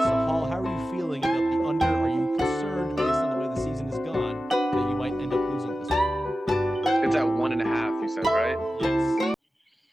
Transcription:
0.00 1.19 C4 medium
0.00 1.20 A4 medium
0.00 1.23 E5 medium
0.05 0.81 A1 medium
0.05 0.42 C4 medium
0.05 0.42 E4 medium
0.05 0.41 A4 medium
0.05 0.41 C5 medium
0.42 0.64 C4 soft
0.42 0.64 E4 soft
0.42 0.64 C5 medium
0.64 1.02 C4 medium
0.64 1.01 E4 medium
0.64 1.00 A4 medium
0.64 1.00 C5 loud
1.01 1.21 C4 soft
1.01 1.22 E4 soft
1.01 1.21 C5 soft
1.21 1.61 E2 medium
1.21 1.60 C4 medium
1.21 1.77 E4 medium
1.21 1.59 E4 medium
1.21 1.59 A4 medium
1.21 1.58 C5 medium
1.21 1.78 C5 medium
1.21 1.81 A5 loud
1.60 1.80 C4 soft
1.60 1.80 E4 medium
1.60 1.80 C5 medium
1.80 2.05 E2 medium
1.80 2.18 C4 medium
1.80 2.35 E4 medium
1.80 2.18 E4 medium
1.80 2.18 A4 medium
1.80 2.17 C5 medium
1.80 2.36 C5 medium
1.80 2.39 G5 medium
2.18 2.39 C4 soft
2.18 2.40 E4 soft
2.18 2.39 C5 medium
2.38 3.15 D2 medium
2.38 2.93 D4 medium
2.38 2.76 D4 medium
2.38 2.75 F#4 medium
2.38 2.76 A4 medium
2.38 2.95 A4 medium
2.38 2.75 C5 medium
2.38 2.97 F#5 medium
2.76 2.96 D4 soft
2.76 2.96 F#4 soft
2.76 2.97 C5 medium
2.96 4.47 C4 medium
2.96 3.35 D4 medium
2.96 3.34 F#4 medium
2.96 3.34 A4 medium
2.96 4.48 A4 medium
2.96 3.33 C5 medium
2.96 4.50 E5 medium
3.34 3.54 D4 soft
3.34 3.55 F#4 soft
3.34 3.56 C5 soft
3.55 3.94 A1 medium
3.55 3.93 D4 medium
3.55 3.92 F#4 medium
3.55 3.93 A4 medium
3.55 3.91 C5 medium
3.92 4.13 D4 soft
3.92 4.13 F#4 medium
3.92 4.13 C5 medium
4.13 4.38 A1 medium
4.13 4.51 D4 medium
4.13 4.51 F#4 medium
4.13 4.51 A4 medium
4.13 4.50 C5 medium
4.50 5.85 D4 medium
4.50 4.71 D4 soft
4.50 4.71 F#4 medium
4.50 5.86 B4 medium
4.50 4.72 C5 medium
4.50 5.85 F#5 medium
4.72 5.49 G1 medium
4.72 5.10 D4 medium
4.72 5.09 F#4 medium
4.72 5.09 G4 medium
4.72 5.08 B4 medium
5.09 5.30 D4 soft
5.09 5.30 F#4 soft
5.09 5.31 B4 medium
5.30 5.68 D4 medium
5.30 5.67 F#4 medium
5.30 5.68 G4 medium
5.30 5.67 B4 loud
5.68 5.88 D4 soft
5.68 5.89 F#4 soft
5.68 5.89 B4 soft
5.88 6.27 D2 medium
5.88 6.26 D4 medium
5.88 6.25 F#4 medium
5.88 6.26 G4 medium
5.88 6.43 G4 medium
5.88 6.24 B4 medium
5.88 6.48 B5 loud
5.93 6.45 D5 medium
6.25 6.47 D4 soft
6.25 6.46 F#4 soft
6.25 6.47 B4 medium
6.47 6.72 G1 medium
6.47 6.85 D4 medium
6.47 6.82 F#4 medium
6.47 6.84 F#4 medium
6.47 6.84 G4 medium
6.47 6.83 B4 medium
6.47 6.85 A5 medium
6.51 6.84 D5 medium
6.83 7.06 D4 soft
6.83 8.18 E4 medium
6.83 7.06 F#4 medium
6.83 7.06 B4 medium
6.83 8.20 C5 medium
6.83 8.24 G5 loud
7.06 7.82 A1 medium
7.06 7.43 C4 medium
7.06 7.43 E4 medium
7.06 7.43 G4 medium
7.06 7.42 A4 medium
7.43 7.64 C4 soft
7.43 7.64 E4 soft
7.43 7.64 A4 medium
7.64 8.02 C4 medium
7.64 8.01 E4 medium
7.64 8.01 G4 medium
7.64 8.00 A4 medium
8.02 8.22 C4 soft
8.02 8.23 E4 soft
8.02 8.23 A4 medium
8.22 8.60 E2 medium
8.22 8.59 C4 medium
8.22 8.59 E4 medium
8.22 8.60 G4 medium
8.22 8.77 A4 medium
8.22 8.57 A4 medium
8.22 8.67 C6 loud
8.27 8.79 E5 medium
8.59 8.80 C4 soft
8.59 8.80 E4 soft
8.59 8.81 A4 soft
8.67 8.83 B5 loud
8.80 9.05 C#2 medium
8.80 9.18 C4 medium
8.80 9.15 E4 medium
8.80 9.18 E4 medium
8.80 9.18 G4 medium
8.80 9.17 A4 medium
8.80 9.20 A5 loud
8.84 9.17 C5 medium
9.18 9.34 A3 medium
9.18 9.34 C4 soft
9.18 9.34 E4 soft
9.18 9.34 A4 medium
9.18 9.34 D5 loud
9.22 9.34 F#4 medium

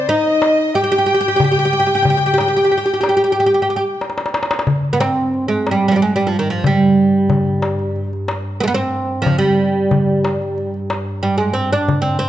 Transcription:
0.00 0.11 C4 medium
0.00 0.11 D5 medium
0.09 0.75 D#4 medium
0.09 0.77 D#5 medium
0.09 0.75 D#5 medium
0.09 darbuka ka soft
0.26 darbuka ka soft
0.42 darbuka tek medium
0.75 0.82 G4 medium
0.75 4.02 G5 medium
0.75 4.03 G5 loud
0.84 0.90 G4 medium
0.92 0.97 G4 medium
0.98 1.05 G4 medium
1.06 1.12 G4 medium
1.06 darbuka ka soft
1.14 1.19 G4 medium
1.21 1.27 G4 medium
1.28 1.35 G4 medium
1.36 1.43 G4 medium
1.36 darbuka dum medium
1.44 1.50 G4 medium
1.52 1.58 G4 medium
1.59 1.64 G4 medium
1.65 1.72 G4 medium
1.73 1.78 G4 medium
1.73 darbuka ka soft
1.80 1.85 G4 medium
1.86 1.94 G4 medium
1.95 2.01 G4 medium
2.02 2.09 G4 medium
2.02 darbuka dum medium
2.10 2.16 G4 medium
2.17 2.24 G4 medium
2.22 darbuka ka soft
2.26 2.33 G4 medium
2.34 2.39 G4 medium
2.38 2.47 G4 medium
2.38 darbuka tek medium
2.48 2.55 G4 medium
2.56 2.63 G4 medium
2.64 2.70 G4 medium
2.71 2.76 G4 medium
2.71 darbuka ka soft
2.78 2.84 G4 medium
2.86 2.92 G4 medium
2.94 3.00 G4 medium
3.01 3.08 G4 medium
3.01 darbuka tek medium
3.09 3.15 G4 medium
3.17 3.23 G4 medium
3.24 3.31 G4 medium
3.32 3.38 G4 medium
3.40 3.45 G4 medium
3.46 3.53 G4 medium
3.53 3.61 G4 medium
3.53 darbuka ka soft
3.62 3.68 G4 medium
3.69 3.75 G4 medium
3.69 darbuka ka soft
3.76 3.83 G4 medium
4.01 darbuka tek medium
4.10 darbuka ka medium
4.18 darbuka tek medium
4.26 darbuka ka medium
4.34 darbuka tek medium
4.43 darbuka ka medium
4.51 darbuka tek medium
4.59 darbuka ka medium
4.67 9.92 G2 medium
4.67 darbuka dum medium
4.85 darbuka ka soft
4.93 5.00 B3 medium
5.00 5.48 C4 medium
5.00 darbuka tek medium
5.18 darbuka ka soft
5.34 darbuka ka soft
5.48 5.71 G#3 medium
5.48 darbuka ka soft
5.67 darbuka tek medium
5.71 5.87 G3 medium
5.88 5.95 F3 medium
5.88 5.92 G3 medium
5.96 6.02 G3 medium
6.02 6.15 G#3 medium
6.16 6.27 G3 medium
6.27 6.37 F3 medium
6.39 6.50 D#3 medium
6.50 6.65 F3 medium
6.64 8.09 G3 medium
6.64 darbuka dum medium
7.30 darbuka dum medium
7.47 darbuka ka soft
7.62 darbuka tek medium
7.79 darbuka ka soft
7.96 darbuka ka soft
8.13 darbuka ka soft
8.28 darbuka tek medium
8.60 8.67 G#3 medium
8.60 8.63 B3 medium
8.68 8.74 B3 loud
8.74 9.27 C4 medium
9.22 9.38 F3 medium
9.26 darbuka dum medium
9.38 10.78 G3 medium
9.91 12.28 G2 medium
9.91 darbuka dum medium
10.09 darbuka ka soft
10.25 darbuka tek medium
10.42 darbuka ka soft
10.58 darbuka ka soft
10.74 darbuka ka soft
10.90 darbuka tek medium
11.23 11.37 G3 medium
11.38 11.53 G#3 medium
11.53 11.71 C4 medium
11.73 12.01 D4 medium
11.88 darbuka dum medium
12.02 12.18 C4 medium
12.19 12.28 C4 medium

